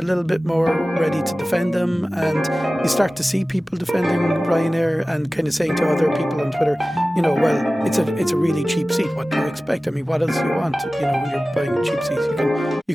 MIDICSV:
0, 0, Header, 1, 4, 480
1, 0, Start_track
1, 0, Tempo, 418410
1, 275, Time_signature, 4, 2, 24, 8
1, 14709, End_track
2, 0, Start_track
2, 0, Title_t, "Hollow-body jazz guitar"
2, 0, Program_c, 0, 26
2, 788, Note_on_c, 0, 70, 69
2, 1088, Note_off_c, 0, 70, 0
2, 1105, Note_on_c, 0, 73, 93
2, 1280, Note_off_c, 0, 73, 0
2, 1280, Note_on_c, 0, 72, 75
2, 1574, Note_off_c, 0, 72, 0
2, 1597, Note_on_c, 0, 70, 74
2, 1731, Note_off_c, 0, 70, 0
2, 1773, Note_on_c, 0, 73, 81
2, 1951, Note_off_c, 0, 73, 0
2, 2551, Note_on_c, 0, 70, 75
2, 2718, Note_off_c, 0, 70, 0
2, 2718, Note_on_c, 0, 73, 84
2, 3014, Note_off_c, 0, 73, 0
2, 3030, Note_on_c, 0, 75, 92
2, 3168, Note_off_c, 0, 75, 0
2, 3199, Note_on_c, 0, 75, 78
2, 3938, Note_off_c, 0, 75, 0
2, 4462, Note_on_c, 0, 70, 69
2, 4637, Note_off_c, 0, 70, 0
2, 4637, Note_on_c, 0, 73, 80
2, 4931, Note_off_c, 0, 73, 0
2, 4936, Note_on_c, 0, 74, 90
2, 5081, Note_off_c, 0, 74, 0
2, 5099, Note_on_c, 0, 74, 82
2, 5848, Note_off_c, 0, 74, 0
2, 7023, Note_on_c, 0, 74, 80
2, 7321, Note_off_c, 0, 74, 0
2, 7326, Note_on_c, 0, 75, 89
2, 7476, Note_off_c, 0, 75, 0
2, 7505, Note_on_c, 0, 77, 78
2, 7800, Note_off_c, 0, 77, 0
2, 7805, Note_on_c, 0, 79, 96
2, 7955, Note_off_c, 0, 79, 0
2, 7996, Note_on_c, 0, 81, 97
2, 8292, Note_off_c, 0, 81, 0
2, 8303, Note_on_c, 0, 79, 96
2, 8444, Note_off_c, 0, 79, 0
2, 8462, Note_on_c, 0, 77, 83
2, 8765, Note_off_c, 0, 77, 0
2, 8784, Note_on_c, 0, 76, 91
2, 8954, Note_off_c, 0, 76, 0
2, 8954, Note_on_c, 0, 75, 92
2, 9107, Note_off_c, 0, 75, 0
2, 9107, Note_on_c, 0, 72, 89
2, 9248, Note_off_c, 0, 72, 0
2, 9264, Note_on_c, 0, 69, 70
2, 9406, Note_off_c, 0, 69, 0
2, 9423, Note_on_c, 0, 65, 74
2, 9725, Note_off_c, 0, 65, 0
2, 9744, Note_on_c, 0, 67, 90
2, 9884, Note_off_c, 0, 67, 0
2, 9918, Note_on_c, 0, 69, 76
2, 10208, Note_off_c, 0, 69, 0
2, 10213, Note_on_c, 0, 70, 84
2, 10363, Note_off_c, 0, 70, 0
2, 10363, Note_on_c, 0, 72, 78
2, 10696, Note_off_c, 0, 72, 0
2, 10696, Note_on_c, 0, 75, 96
2, 11168, Note_off_c, 0, 75, 0
2, 12317, Note_on_c, 0, 79, 90
2, 12432, Note_on_c, 0, 70, 64
2, 12454, Note_off_c, 0, 79, 0
2, 12535, Note_off_c, 0, 70, 0
2, 12535, Note_on_c, 0, 73, 97
2, 12642, Note_off_c, 0, 73, 0
2, 12655, Note_on_c, 0, 77, 86
2, 12741, Note_off_c, 0, 77, 0
2, 12779, Note_on_c, 0, 79, 102
2, 12903, Note_off_c, 0, 79, 0
2, 12903, Note_on_c, 0, 77, 93
2, 13007, Note_on_c, 0, 75, 94
2, 13067, Note_off_c, 0, 77, 0
2, 13140, Note_off_c, 0, 75, 0
2, 13140, Note_on_c, 0, 74, 94
2, 13223, Note_off_c, 0, 74, 0
2, 13266, Note_on_c, 0, 73, 86
2, 13392, Note_on_c, 0, 65, 63
2, 13408, Note_off_c, 0, 73, 0
2, 13495, Note_on_c, 0, 70, 89
2, 13551, Note_off_c, 0, 65, 0
2, 13627, Note_off_c, 0, 70, 0
2, 13627, Note_on_c, 0, 73, 81
2, 13707, Note_off_c, 0, 73, 0
2, 13740, Note_on_c, 0, 74, 98
2, 13863, Note_off_c, 0, 74, 0
2, 13863, Note_on_c, 0, 72, 91
2, 13960, Note_on_c, 0, 70, 91
2, 14026, Note_off_c, 0, 72, 0
2, 14095, Note_off_c, 0, 70, 0
2, 14095, Note_on_c, 0, 69, 78
2, 14180, Note_off_c, 0, 69, 0
2, 14222, Note_on_c, 0, 68, 78
2, 14329, Note_on_c, 0, 60, 60
2, 14365, Note_off_c, 0, 68, 0
2, 14428, Note_on_c, 0, 65, 90
2, 14498, Note_off_c, 0, 60, 0
2, 14580, Note_off_c, 0, 65, 0
2, 14580, Note_on_c, 0, 68, 91
2, 14691, Note_off_c, 0, 68, 0
2, 14709, End_track
3, 0, Start_track
3, 0, Title_t, "Tonewheel organ"
3, 0, Program_c, 1, 16
3, 757, Note_on_c, 1, 58, 61
3, 761, Note_on_c, 1, 61, 55
3, 762, Note_on_c, 1, 60, 55
3, 766, Note_on_c, 1, 65, 55
3, 770, Note_on_c, 1, 67, 66
3, 1497, Note_off_c, 1, 58, 0
3, 1500, Note_off_c, 1, 60, 0
3, 1500, Note_off_c, 1, 61, 0
3, 1502, Note_off_c, 1, 65, 0
3, 1504, Note_off_c, 1, 67, 0
3, 2694, Note_on_c, 1, 60, 54
3, 2695, Note_on_c, 1, 58, 62
3, 2695, Note_on_c, 1, 61, 56
3, 2703, Note_on_c, 1, 65, 54
3, 2705, Note_on_c, 1, 67, 68
3, 3426, Note_off_c, 1, 60, 0
3, 3427, Note_off_c, 1, 58, 0
3, 3427, Note_off_c, 1, 61, 0
3, 3431, Note_off_c, 1, 65, 0
3, 3432, Note_off_c, 1, 67, 0
3, 4613, Note_on_c, 1, 56, 61
3, 4618, Note_on_c, 1, 62, 57
3, 4620, Note_on_c, 1, 60, 56
3, 4621, Note_on_c, 1, 65, 57
3, 4628, Note_on_c, 1, 67, 65
3, 5346, Note_off_c, 1, 56, 0
3, 5348, Note_off_c, 1, 62, 0
3, 5349, Note_off_c, 1, 60, 0
3, 5350, Note_off_c, 1, 65, 0
3, 5353, Note_off_c, 1, 67, 0
3, 6525, Note_on_c, 1, 56, 61
3, 6533, Note_on_c, 1, 62, 56
3, 6534, Note_on_c, 1, 60, 57
3, 6536, Note_on_c, 1, 65, 56
3, 6541, Note_on_c, 1, 67, 67
3, 7261, Note_off_c, 1, 56, 0
3, 7265, Note_off_c, 1, 62, 0
3, 7266, Note_off_c, 1, 60, 0
3, 7267, Note_off_c, 1, 65, 0
3, 7269, Note_off_c, 1, 67, 0
3, 8439, Note_on_c, 1, 60, 59
3, 8442, Note_on_c, 1, 57, 62
3, 8446, Note_on_c, 1, 63, 55
3, 8449, Note_on_c, 1, 62, 58
3, 8451, Note_on_c, 1, 67, 69
3, 9177, Note_off_c, 1, 60, 0
3, 9179, Note_off_c, 1, 57, 0
3, 9181, Note_off_c, 1, 63, 0
3, 9183, Note_off_c, 1, 62, 0
3, 9184, Note_off_c, 1, 67, 0
3, 10681, Note_on_c, 1, 60, 66
3, 10683, Note_on_c, 1, 57, 73
3, 10684, Note_on_c, 1, 62, 66
3, 10684, Note_on_c, 1, 63, 64
3, 10684, Note_on_c, 1, 67, 80
3, 10821, Note_off_c, 1, 60, 0
3, 10822, Note_off_c, 1, 57, 0
3, 10822, Note_off_c, 1, 62, 0
3, 10823, Note_off_c, 1, 63, 0
3, 10823, Note_off_c, 1, 67, 0
3, 11792, Note_on_c, 1, 58, 63
3, 11793, Note_on_c, 1, 60, 58
3, 11797, Note_on_c, 1, 61, 59
3, 11797, Note_on_c, 1, 65, 58
3, 11797, Note_on_c, 1, 67, 72
3, 12085, Note_off_c, 1, 58, 0
3, 12086, Note_off_c, 1, 60, 0
3, 12088, Note_off_c, 1, 61, 0
3, 12088, Note_off_c, 1, 65, 0
3, 12088, Note_off_c, 1, 67, 0
3, 14201, Note_on_c, 1, 56, 67
3, 14207, Note_on_c, 1, 60, 59
3, 14210, Note_on_c, 1, 65, 57
3, 14212, Note_on_c, 1, 62, 60
3, 14220, Note_on_c, 1, 67, 70
3, 14676, Note_off_c, 1, 56, 0
3, 14679, Note_off_c, 1, 60, 0
3, 14681, Note_off_c, 1, 62, 0
3, 14681, Note_off_c, 1, 65, 0
3, 14686, Note_off_c, 1, 67, 0
3, 14709, End_track
4, 0, Start_track
4, 0, Title_t, "Tonewheel organ"
4, 0, Program_c, 2, 16
4, 126, Note_on_c, 2, 38, 38
4, 202, Note_off_c, 2, 38, 0
4, 292, Note_on_c, 2, 39, 79
4, 750, Note_off_c, 2, 39, 0
4, 761, Note_on_c, 2, 41, 86
4, 1225, Note_off_c, 2, 41, 0
4, 1234, Note_on_c, 2, 43, 78
4, 1702, Note_off_c, 2, 43, 0
4, 1733, Note_on_c, 2, 46, 79
4, 2192, Note_off_c, 2, 46, 0
4, 2204, Note_on_c, 2, 43, 73
4, 2668, Note_off_c, 2, 43, 0
4, 2686, Note_on_c, 2, 39, 87
4, 3148, Note_off_c, 2, 39, 0
4, 3167, Note_on_c, 2, 37, 80
4, 3629, Note_off_c, 2, 37, 0
4, 3645, Note_on_c, 2, 36, 83
4, 4108, Note_off_c, 2, 36, 0
4, 4127, Note_on_c, 2, 34, 78
4, 4425, Note_off_c, 2, 34, 0
4, 4452, Note_on_c, 2, 34, 39
4, 4528, Note_off_c, 2, 34, 0
4, 4604, Note_on_c, 2, 32, 86
4, 5068, Note_off_c, 2, 32, 0
4, 5080, Note_on_c, 2, 34, 82
4, 5545, Note_off_c, 2, 34, 0
4, 5561, Note_on_c, 2, 36, 83
4, 6026, Note_off_c, 2, 36, 0
4, 6040, Note_on_c, 2, 38, 82
4, 6505, Note_off_c, 2, 38, 0
4, 6517, Note_on_c, 2, 41, 87
4, 6984, Note_off_c, 2, 41, 0
4, 6993, Note_on_c, 2, 36, 79
4, 7461, Note_off_c, 2, 36, 0
4, 7477, Note_on_c, 2, 38, 86
4, 7943, Note_off_c, 2, 38, 0
4, 7957, Note_on_c, 2, 41, 78
4, 8423, Note_off_c, 2, 41, 0
4, 8436, Note_on_c, 2, 46, 89
4, 8903, Note_off_c, 2, 46, 0
4, 8915, Note_on_c, 2, 45, 80
4, 9382, Note_off_c, 2, 45, 0
4, 9389, Note_on_c, 2, 43, 85
4, 9859, Note_off_c, 2, 43, 0
4, 9877, Note_on_c, 2, 41, 79
4, 10342, Note_off_c, 2, 41, 0
4, 10353, Note_on_c, 2, 39, 92
4, 10820, Note_off_c, 2, 39, 0
4, 10829, Note_on_c, 2, 38, 83
4, 11298, Note_off_c, 2, 38, 0
4, 11302, Note_on_c, 2, 36, 86
4, 11774, Note_off_c, 2, 36, 0
4, 11782, Note_on_c, 2, 39, 83
4, 12254, Note_off_c, 2, 39, 0
4, 12263, Note_on_c, 2, 37, 91
4, 12734, Note_off_c, 2, 37, 0
4, 12749, Note_on_c, 2, 36, 83
4, 13217, Note_off_c, 2, 36, 0
4, 13235, Note_on_c, 2, 34, 86
4, 13389, Note_off_c, 2, 34, 0
4, 13391, Note_on_c, 2, 31, 54
4, 13547, Note_on_c, 2, 39, 68
4, 13552, Note_off_c, 2, 31, 0
4, 13699, Note_off_c, 2, 39, 0
4, 13712, Note_on_c, 2, 38, 82
4, 14178, Note_off_c, 2, 38, 0
4, 14188, Note_on_c, 2, 39, 87
4, 14655, Note_off_c, 2, 39, 0
4, 14659, Note_on_c, 2, 41, 85
4, 14709, Note_off_c, 2, 41, 0
4, 14709, End_track
0, 0, End_of_file